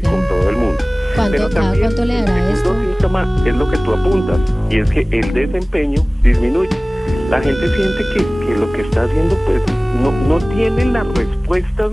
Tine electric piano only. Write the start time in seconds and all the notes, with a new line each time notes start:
1.15 F#3 B3 C#4 D#4 G#4
3.36 F#3 B3 C#4 D#4 G#4
4.10 F#3 B3 C#4 D#4 F#4
5.21 F#3 B3 C#4 D#4 B4
7.06 A3 B3 D4 E4 F#4
8.18 A3 B3 D4 E4 G#4
10.03 G3 C4 D#4 A4 F5
10.77 G3 C4 D#4 F4 A4